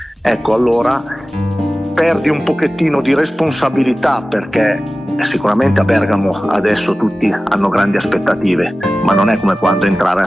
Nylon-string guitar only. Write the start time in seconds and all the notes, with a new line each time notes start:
0.25 C3 D#3 A#3 D4
0.79 D#3 A#3 D4
1.33 G2
1.58 D#3 A#3 D4
2.13 A3 D#4 G4
2.39 F3
2.93 A3 D#4 G4
3.46 C3
3.73 A3 D#4 G4
4.54 C3 D#3 A#3 D4
5.07 D#3 A#3 D4
5.61 G2
5.89 D#3 A#3 D4
6.42 A3 D#4 G4
6.69 F3
7.23 A3 D#4 G4
7.77 C3
8.03 A3 D#4 G4
8.83 A#2 F3 A3 D4
9.64 F3 A3 D4
9.91 F2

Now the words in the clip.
ecco allora perdi un pochettino di responsabilità perché sicuramente a Bergamo adesso tutti hanno grandi aspettative, ma non è come quando entrare a